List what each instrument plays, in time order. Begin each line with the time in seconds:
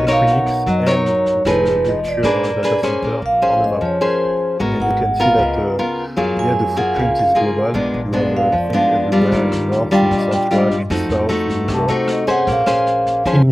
Already playing: upright bass B1, nylon-string guitar B3
0.07 nylon-string guitar D#4 A#4 C#5, cross-stick, snare
0.12 vibraphone F5
0.27 vibraphone F#5, snare
0.47 kick, snare
0.67 upright bass F#2, nylon-string guitar F#3, vibraphone D#5, kick, snare
0.86 nylon-string guitar D#4 A#4 C#5, vibraphone C#5, cross-stick, snare
1.06 snare
1.26 kick, snare
1.45 upright bass F1, nylon-string guitar F3 D#4 G#4 B4, vibraphone B4, kick, cross-stick, snare
1.65 snare
1.84 vibraphone D#5, snare
2.04 kick, snare
2.08 vibraphone D5
2.23 upright bass A#1, nylon-string guitar A#3 D4 G#4 B4, kick, cross-stick, snare
2.43 snare
2.63 nylon-string guitar D4 G#4 B4, cross-stick, snare
2.82 nylon-string guitar C#4 G#4 C5, kick, snare
3.02 upright bass A#1, nylon-string guitar A#3
3.22 upright bass A#1, vibraphone F5
3.42 nylon-string guitar C#4 G#4 C5
3.64 vibraphone D#5
3.81 upright bass F2, nylon-string guitar F3
3.85 vibraphone C#5
4.01 nylon-string guitar C#4 G#4 C5, vibraphone A#4
4.60 upright bass G#1, nylon-string guitar G#3 B3 F#4 A#4
4.80 upright bass G#1, vibraphone F#5
5.19 nylon-string guitar B3 F4 A#4, vibraphone F5
5.38 upright bass C#2, nylon-string guitar C#3
5.43 vibraphone D#5
5.60 vibraphone B4
5.79 nylon-string guitar B3 F4 A#4
6.17 upright bass F#2, nylon-string guitar F#3 A#3 F4 G#4
6.37 upright bass F#2, vibraphone G#5
6.76 nylon-string guitar A#3 F4 G#4, vibraphone F#5
6.95 upright bass C#2, nylon-string guitar C#3
7.00 vibraphone F5
7.19 vibraphone F5
7.35 nylon-string guitar A#3 F4 G#4
7.74 upright bass A#1, nylon-string guitar A#2 G#3 B3 D4
7.94 upright bass A#1
8.13 nylon-string guitar G#3 B3 D4
8.37 vibraphone F5
8.52 upright bass F2, nylon-string guitar F3
8.58 vibraphone D5
8.73 nylon-string guitar G#3 B3 D4, vibraphone F5
8.96 vibraphone D5
9.12 nylon-string guitar G3 D4 F4
9.32 upright bass D#2, nylon-string guitar D#3, kick, snare
9.52 upright bass D#2, cross-stick, snare
9.72 snare
9.91 nylon-string guitar G3 D4 F4, vibraphone G5, kick, snare
10.11 upright bass A#1, nylon-string guitar A#2, kick, snare
10.16 vibraphone D#5
10.31 vibraphone G5, cross-stick, snare
10.51 nylon-string guitar G3 D4 F4, vibraphone D#5, snare
10.70 kick, snare
10.90 upright bass F2, nylon-string guitar F3 A3 D#4 F#4, kick, cross-stick, snare
11.09 upright bass F2, snare
11.29 nylon-string guitar A3 D#4 F#4, snare
11.49 kick, snare
11.68 upright bass C2, nylon-string guitar C3, kick, cross-stick, snare
11.74 vibraphone A5
11.88 nylon-string guitar A3 D#4 F#4, vibraphone C5, snare
12.08 cross-stick, snare
12.12 vibraphone D#5
12.27 nylon-string guitar C#4 G#4 C5, vibraphone F#5, kick, snare
12.47 upright bass A#1, nylon-string guitar A#3, kick, snare
12.51 vibraphone F5
12.66 upright bass A#1, nylon-string guitar C#4 G#4 C5, cross-stick, snare
12.87 snare
13.06 kick, snare
13.26 upright bass F2, nylon-string guitar F3 C#4 G#4 C5, kick, snare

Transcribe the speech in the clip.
Equinix and the Vultr uh, data center on the map. And you can see that, uh, yeah, the footprint is global. You have uh, things everywhere in North, in Central, in South, in Europe, in